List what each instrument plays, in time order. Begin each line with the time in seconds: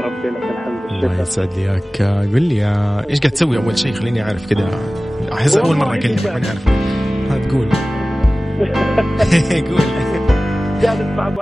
Already playing: grand piano C3 E3 A3 B3 C4 B4 C5
0.35 grand piano B4
0.42 grand piano A3 A4
3.52 grand piano G2 F3 B3
4.55 grand piano A2 D3 A3
5.61 grand piano G2 D3 B3, snare
6.16 snare
6.42 snare
6.66 fretless electric bass C2, grand piano G2 A3 C4 E4 G4 C5, kick, crash
7.20 ride
7.46 fretless electric bass C2
7.71 grand piano A3 C4 E4 G4 A4, snare, ride
8.24 fretless electric bass G1, kick, ride
8.74 grand piano A3 C4 E4 G4 C5, ride
9.26 fretless electric bass C2, ride
9.77 grand piano A3 C4 E4 G4 A4, snare, ride
10.28 fretless electric bass G1, grand piano G2 D3 G3 B3 D4 F4 B4, kick
10.80 fretless electric bass G1, ride
11.31 ride